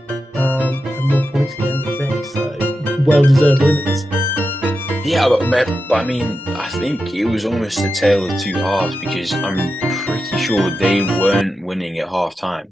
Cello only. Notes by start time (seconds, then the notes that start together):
0.08 A#2
0.34 A#2
0.59 A#2
0.84 A#2
1.09 A#2
1.34 A#2
1.59 A2
1.85 A2
2.09 A2
2.34 A2
2.60 A2
2.84 A2
3.09 A2
3.35 A2
3.60 G2
3.86 G2
4.11 G2
4.37 G2
4.62 G2
4.88 G2
5.13 G2
5.40 G2
5.66 F2
5.93 F2
6.19 F2
6.46 F2
6.73 F2
6.99 F2
7.26 F2
7.51 F2
7.77 G2
8.03 G2
8.28 G2
8.54 G2
8.79 C3
9.05 C3
9.31 C3
9.57 C3
9.82 C3
10.07 C3
10.32 C3
10.57 C3
10.82 A#2
11.08 A#2
11.32 A#2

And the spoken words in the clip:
um, and more points at the end of the day. So well deserved winners. Yeah, but, but I mean, I think it was almost a tale of two halves because I'm pretty sure they weren't winning at half time.